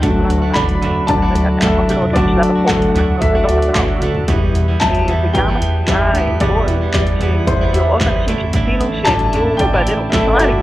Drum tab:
HH |x-x-xxx-x-x-x-x-|x-x-xxx-x-xxx-x-|x-x-xxx-x-x-x-x-|x-x-xxx-x-x-x-x-|
CP |----x-------x---|----x-------x---|----x-------x---|----x-------x---|
SD |----o-------o---|----o-------oo--|----o-------o---|----o-------o---|
FT |------o--------o|------o--------o|------o--------o|------o--------o|
BD |o---o---o---o---|o---o---o---o---|o---o---o---o---|o---o---o---o---|

HH |x-x-xxx-x-x-x-x-|
CP |----x-------x---|
SD |----o-------o---|
FT |------o--------o|
BD |o---o---o---o---|